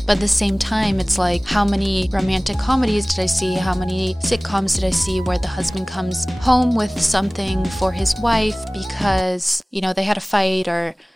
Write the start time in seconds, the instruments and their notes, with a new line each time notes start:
Already playing: detuned saw bass G#1
0.15 snare, closed hi-hat
0.23 cross-stick
0.32 detuned saw bass C2, closed hi-hat, tambourine
0.49 closed hi-hat
0.66 closed hi-hat, tambourine
0.83 snare, closed hi-hat
0.91 kick
1.00 cross-stick, open hi-hat, tambourine
1.17 closed hi-hat
1.26 tambourine
1.34 kick, closed hi-hat, tambourine
1.43 detuned saw bass A1, tambourine
1.51 snare, closed hi-hat
1.60 cross-stick
1.68 detuned saw bass C2, closed hi-hat, tambourine
1.77 snare
1.85 cross-stick, closed hi-hat
2.02 kick, closed hi-hat, tambourine
2.11 tambourine
2.19 snare, closed hi-hat
2.28 kick
2.36 detuned saw bass C2, open hi-hat, tambourine
2.53 detuned saw bass C#2, soft synth lead G#5, kick, closed hi-hat, crash
2.62 tambourine
2.70 closed hi-hat, tambourine
2.87 soft synth lead G#5, snare, closed hi-hat
2.96 cross-stick
3.04 detuned saw bass E2, closed hi-hat, tambourine
3.22 soft synth lead E5, closed hi-hat
3.39 soft synth lead G#5, closed hi-hat, tambourine
3.56 snare, closed hi-hat
3.64 kick
3.73 cross-stick, open hi-hat, tambourine
3.90 soft synth lead F#5, closed hi-hat
3.98 tambourine
4.07 soft synth lead E5, closed hi-hat, tambourine
4.15 detuned saw bass D#2
4.24 snare, closed hi-hat
4.32 cross-stick
4.41 detuned saw bass E2, closed hi-hat, tambourine
4.50 snare
4.58 cross-stick, closed hi-hat
4.67 cross-stick
4.75 kick, closed hi-hat, tambourine
4.92 soft synth lead B5, snare, closed hi-hat
5.01 kick
5.09 open hi-hat, tambourine
5.26 detuned saw bass C#2, soft synth lead G#5, kick, closed hi-hat
5.35 tambourine
5.43 closed hi-hat, tambourine
5.60 soft synth lead G#5, snare, closed hi-hat
5.69 cross-stick
5.77 detuned saw bass E2, closed hi-hat, tambourine
5.94 soft synth lead E5, closed hi-hat
6.11 soft synth lead F#5, closed hi-hat, tambourine
6.28 snare, closed hi-hat
6.37 kick
6.45 cross-stick, open hi-hat, tambourine
6.62 soft synth lead E5, closed hi-hat
6.71 tambourine
6.79 soft synth lead D#5, closed hi-hat, tambourine
6.88 detuned saw bass D#2, tambourine
6.96 snare, closed hi-hat
7.05 cross-stick
7.13 detuned saw bass E2, closed hi-hat, tambourine
7.22 snare
7.31 cross-stick, closed hi-hat
7.39 cross-stick
7.48 soft synth lead G#5, kick, closed hi-hat, tambourine
7.64 soft synth lead G#5, snare, closed hi-hat
7.73 kick
7.82 open hi-hat, tambourine
7.99 detuned saw bass G#1, soft synth lead F#5, kick, closed hi-hat
8.07 tambourine
8.16 closed hi-hat, tambourine
8.33 snare, closed hi-hat
8.42 cross-stick
8.50 detuned saw bass C2, soft synth lead E5, closed hi-hat, tambourine
8.67 soft synth lead F#5, closed hi-hat
8.84 soft synth lead A5, closed hi-hat, tambourine
9.01 soft synth lead A5, snare, closed hi-hat
9.10 kick
9.18 cross-stick, open hi-hat, tambourine